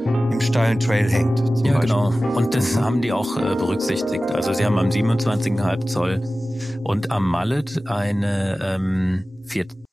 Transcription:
\new Staff \with { instrumentName = "Tine electric piano" } { \time 6/8 \key bes \dorian \tempo 4. = 46 << { r2. | r2 <g' c''>16 <bes' ees''>16 <c'' f''>16 <c'' g''>16~ | <c'' g''>16 r2 r8. | r2. | } \\ { <bes, c' des' f' g' aes'>4 r8 <bes, c' des' f' g'>4 r8 | <bes c' ees' g'>4 r8 <bes c' ees' a' bes'>4 r8 | <bes, c' des' f' aes'>2.~ | <bes, c' des' f' aes'>2. | } >> }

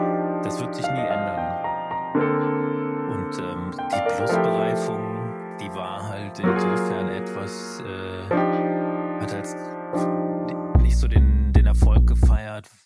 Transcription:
<<
  \new Staff \with { instrumentName = "Grand piano" } { \time 4/4 \key bes \major \tempo 4 = 112 << { r4. f''16 ees''16 f''8 g''8 bes''8 bes''8 | r2. g''16 <d'' f''>16 <bes' d''>16 <g' bes'>16~ | <g' bes'>16 r2. r8. | r1 |
r1 | r1 | } \\ { <f d' ees' g'>2.~ <f d' ees' g'>8 r8 | <d bes c' a'>1 | <f a e' g'>1 | <ges bes f' ges' aes'>2.~ <ges bes f' ges' aes'>8 <f d' ees' g'>8~ |
<f d' ees' g'>2~ <f d' ees' g'>8 <f d' ees' g'>4. | r1 | } >> }
  \new Staff \with { instrumentName = "Log drum bass" } { \clef bass \time 4/4 \key bes \major r1 | r1 | r1 | r1 |
r1 | bes,,8. c,8. bes,,8 a,,16 bes,,8 bes,,16 r4 | }
>>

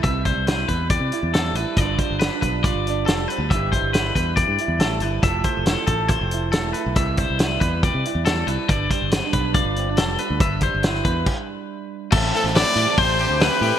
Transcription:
<<
  \new Staff \with { instrumentName = "Trumpet" } { \time 4/4 \key c \major \tempo 4 = 139 r1 | r1 | r1 | r1 |
r1 | r1 | r1 | r8 a'8 d''4 c''4 b'4 | }
  \new Staff \with { instrumentName = "Clean electric guitar" } { \time 4/4 \key c \major e''8 c''8 b'8 b'8 d''4 a'8 b'8 | d''8 c''8 b'8 b'8 d''4 a'8 b'8 | e''8 c''8 b'8 b'8 d''4 a'8 b'8 | e''8 c''8 a'8 a'8 c''4 a'8 b'8 |
e''8 c''8 b'8 b'8 d''4 a'8 b'8 | d''8 c''8 b'8 b'8 d''4 a'8 b'8 | e''8 c''8 b'8 b'8 r2 | a'4 b'8 d''8 c''8 g'8 b'8 g'8 | }
  \new Staff \with { instrumentName = "Clean electric guitar" } { \time 4/4 \key c \major << { b'4 e'8 b'8 g'8 e'4 e'8 | <g d' f' b'>4 d'8 b'8 f'8 d'4 c'16 d'16 | <g e' g' b'>4 e'8 b'8 g'8 e'4 e'8 | <a e' g' a'>4 e'8 a'8 e'16 g'16 e'4 e'8 |
<g e' g' b'>4 e'8 b'8 g'8 e'4 e'8 | b'4 c'16 d'16 b'8 f'8 c'16 d'8. d'8 | b'4 e'8 b'8 r2 | r8 c'8 e'16 g'16 g'16 a'16 g'8 c'8 g'4 | } \\ { c8 g2~ g8 g4 | g,8 g2~ g8 g4 | g,8 g2~ g8 g4 | f8 a2~ a8 a4 |
c8 g2~ g8 g4 | g,8 g2~ g8 g4 | g,8 g2.~ g8 | a,2.~ a,8 a8 | } >> }
  \new Staff \with { instrumentName = "Overdriven electric guitar" } { \time 4/4 \key c \major r1 | r1 | r1 | r1 |
r1 | r1 | r1 | <a, e a c' e'>8 <a c' e'>8 <e a c' e'>8 <a, e a c' e'>8 <e a c' e'>8 <a, e a c' e'>8 <e a c' e'>8 <a c' e'>8 | }
  \new Staff \with { instrumentName = "Fingered electric bass" } { \clef bass \time 4/4 \key c \major c,8. c,8. e,8. c16 r16 e,8. a,,16 r16 | g,,8 r16 g,,8 r16 b,,8. g,,8. f,,8 r16 d,16 | g,,8. g,,8. e,8. g,16 r16 e,16 a,,8 g,,8 | f,,8 r16 f,,8 r16 a,,8. f,,8. e,,8 r16 b,,16 |
c,8. c,8. e,8. c16 r16 e,8. c,16 r16 | g,,8 r16 g,,8 r16 b,,8. g,,8. f,,8 r16 d,16 | g,,8. g,,8. e,8 r2 | a,,8 r16 a,,8 r16 a,16 r16 a,,8. d,8 r16 a,16 r16 | }
  \new DrumStaff \with { instrumentName = "Drums" } \drummode { \time 4/4 <hh bd>8 <hh bd>8 <hh sn>8 <hh bd>8 <hh bd>8 hh8 <hh sn>8 hh8 | <hh bd>8 <hh bd>8 <hh sn>8 <hh bd>8 <hh bd>8 hh8 <hh sn>8 hh8 | <hh bd>8 <hh bd>8 <hh sn>8 <hh bd>8 <hh bd>8 hh8 <hh sn>8 hh8 | <hh bd>8 <hh bd>8 <hh sn>8 <hh bd>8 <hh bd>8 hh8 <hh sn>8 hh8 |
<hh bd>8 <hh bd>8 <hh sn>8 <hh bd>8 <hh bd>8 hh8 <hh sn>8 hh8 | <hh bd>8 <hh bd>8 <hh sn>8 <hh bd>8 <hh bd>8 hh8 <hh sn>8 hh8 | <hh bd>8 <hh bd>8 <hh sn>16 sn16 <hh bd>8 <cymc bd>4 r4 | <cymc bd>8 hho16 sn16 <hho sn>8 hho8 <hho bd>8 hho8 <hho sn>8 hho8 | }
>>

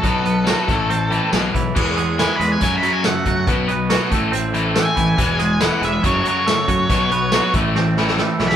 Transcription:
<<
  \new Staff \with { instrumentName = "Lead electric guitar" } { \time 4/4 \key e \major \tempo 4 = 140 a'2. r4 | r4 \tuplet 3/2 { gis''8 b''8 gis''8 gis''8 b''8 gis''8 } fis''4 | r2. gis''4~ | gis''4 fis''8 e''8 cis''8 cis''4.~ |
cis''4. r4. \tuplet 3/2 { r4 b''8 } | }
  \new Staff \with { instrumentName = "Tonewheel organ" } { \time 4/4 \key e \major << { r1 | fis''1 | fis''4. e''2~ e''8 | fis''1~ |
fis''4. e''2~ e''8 | } \\ { r1 | <e b gis'>2 <fis cis' a'>2 | <b b' cis''>4. <a a' c''>2~ <a a' c''>8 | <e e' gis'>2 <fis cis' a'>2 |
<b b' cis''>4. <a a' c''>2~ <a a' c''>8 | } >> }
  \new Staff \with { instrumentName = "Clean electric guitar" } { \clef bass \time 4/4 \key e \major b,8 b8 fis8 a,8 c'8 e8 b,8 e8 | e,8 gis8 e8 gis8 fis,8 fis8 a8 fis8 | b,8 b8 fis8 a,8 c'8 e8 a8 e8 | e,8 gis8 e8 gis8 fis,8 fis8 a8 fis8 |
b,8 b8 fis8 a,8 c'8 e8 a8 e8 | }
  \new Staff \with { instrumentName = "Overdriven electric guitar" } { \clef bass \time 4/4 \key e \major <b, fis b>8 <b, fis>8 <b, fis b>8 <a, e a>8 <a, e>8 <a, e a>8 <b, e fis>8 <b, e>8 | <e gis b>8 <e gis>8 <e gis b>8 <e gis>8 <fis, cis fis>8 <fis, cis fis>8 <fis, cis>8 <fis, cis>8 | <b, fis b>8 <b, fis>8 <b, fis b>8 <a, e a>8 <a, e>8 <a, e a>8 <a, e>8 <a, e>8 | <e gis b>8 <e gis>8 <e gis b>8 <e gis>8 <fis, cis fis>8 <fis, cis fis>8 <fis, cis>8 <fis, cis>8 |
<b, fis b>8 <b, fis>8 <b, fis b>8 <a, e a>8 <a, e>8 <a, e a>8 <a, e>8 <a, e>8 | }
  \new Staff \with { instrumentName = "Fingered electric bass" } { \clef bass \time 4/4 \key e \major b,,4. a,,4. b,,8 b,,8 | e,4. e,8 fis,8 r4 fis,8 | b,,4. a,,2 a,,8 | e,,4. e,,8 fis,,8 r4 fis,8 |
b,,4. a,,2 b,,8 | }
  \new DrumStaff \with { instrumentName = "Drums" } \drummode { \time 4/4 <hh bd>8 hh8 <hh sn tamb>8 <hh bd sn>8 hh8 hh8 <hh sn tamb>8 <hh bd>8 | <cymc bd>8 hh8 <hh sn tamb>8 <hh sn>8 <hh bd>8 hh8 <hh sn tamb>8 <hh bd>8 | <hh bd>8 hh8 <hh sn tamb>8 <hh bd>8 hh8 hh8 <hh sn tamb>8 <hh bd>8 | <hh bd>8 hh8 <hh sn tamb>8 <hh sn>8 <hh bd>8 hh8 <hh sn tamb>8 <hh bd>8 |
<hh bd>8 hh8 <hh sn tamb>8 <hh bd>8 sn8 sn16 sn16 sn8 sn16 sn16 | }
>>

